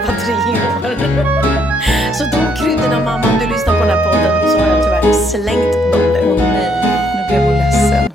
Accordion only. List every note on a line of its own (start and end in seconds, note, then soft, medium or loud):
0.08 0.77 A#4 medium
1.24 1.41 C#5 medium
1.42 1.69 E5 medium
1.70 1.86 G#5 medium
1.87 2.14 A5 loud
2.15 2.31 G#5 loud
2.32 2.60 F#5 medium
2.59 2.76 E5 medium
2.78 3.05 D#5 medium
3.07 3.22 F#4 medium
3.22 3.50 A4 medium
3.51 3.67 C#5 medium
3.68 4.99 D#5 loud